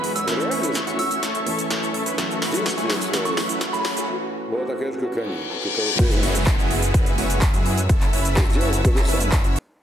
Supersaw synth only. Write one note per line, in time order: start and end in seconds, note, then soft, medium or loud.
0.00 0.13 G#3 medium
0.00 0.13 B3 medium
0.00 0.13 E4 medium
0.00 0.13 F#4 medium
0.00 0.13 B4 medium
0.15 0.25 G#3 medium
0.15 0.25 B3 medium
0.15 0.25 E4 medium
0.15 0.25 F#4 medium
0.15 0.25 C#5 medium
0.27 0.48 C#4 medium
0.27 0.48 E4 medium
0.27 0.48 A4 medium
0.51 0.79 C#4 medium
0.51 0.79 E4 medium
0.51 0.79 B4 loud
0.87 1.20 C#4 medium
0.87 1.20 E4 medium
0.87 1.20 F#4 medium
1.23 1.67 C#4 medium
1.23 1.67 E4 medium
1.23 1.67 A4 medium
1.70 2.03 C#4 medium
1.70 2.03 E4 medium
1.70 2.03 A4 medium
2.06 2.15 C#4 medium
2.06 2.15 E4 medium
2.06 2.15 B4 medium
2.18 2.39 F#3 medium
2.18 2.39 A3 medium
2.18 2.39 C#4 medium
2.18 2.39 E4 medium
2.18 2.39 A4 medium
2.42 2.70 F#3 medium
2.42 2.70 A3 medium
2.42 2.70 C#4 medium
2.42 2.70 E4 medium
2.42 2.70 B4 medium
2.77 3.10 F#3 medium
2.77 3.10 A3 medium
2.77 3.10 C#4 medium
2.77 3.10 E4 medium
2.77 3.10 G#4 medium
3.13 3.34 F#3 medium
3.13 3.34 A3 medium
3.13 3.34 C#4 medium
3.13 3.34 E4 medium
3.13 3.34 A4 medium
3.37 3.65 F#3 medium
3.37 3.65 A3 medium
3.37 3.65 C#4 medium
3.37 3.65 E4 medium
3.37 3.65 B4 loud
3.73 4.06 F#3 medium
3.73 4.06 A3 medium
3.73 4.06 C#4 medium
3.73 4.06 E4 medium
3.73 4.06 G#4 medium
5.99 6.20 G#3 medium
5.99 6.20 B3 medium
5.99 6.20 E4 medium
5.99 6.20 F#4 medium
5.99 6.20 B4 medium
6.23 6.51 G#3 medium
6.23 6.51 B3 medium
6.23 6.51 E4 medium
6.23 6.51 F#4 medium
6.23 6.51 C#5 loud
6.58 6.91 G#3 medium
6.58 6.91 B3 medium
6.58 6.91 E4 medium
6.58 6.91 F#4 medium
6.58 6.91 G#4 loud
6.94 7.16 G#3 medium
6.94 7.16 B3 medium
6.94 7.16 E4 medium
6.94 7.16 F#4 medium
6.94 7.16 B4 medium
7.18 7.46 G#3 medium
7.18 7.46 B3 medium
7.18 7.46 E4 medium
7.18 7.46 F#4 medium
7.18 7.46 C#5 medium
7.54 7.82 G#3 medium
7.54 7.82 B3 medium
7.54 7.82 E4 medium
7.54 7.82 F#4 medium
7.54 7.82 G#4 medium
7.89 8.10 C#4 medium
7.89 8.10 E4 medium
7.89 8.10 A4 medium
8.13 8.41 C#4 medium
8.13 8.41 E4 medium
8.13 8.41 B4 loud
8.49 8.82 C#4 medium
8.49 8.82 E4 medium
8.49 8.82 F#4 loud
9.08 9.36 C#4 medium
9.08 9.36 E4 medium
9.08 9.36 B4 medium
9.44 9.59 C#4 medium
9.44 9.59 E4 medium
9.44 9.59 F#4 medium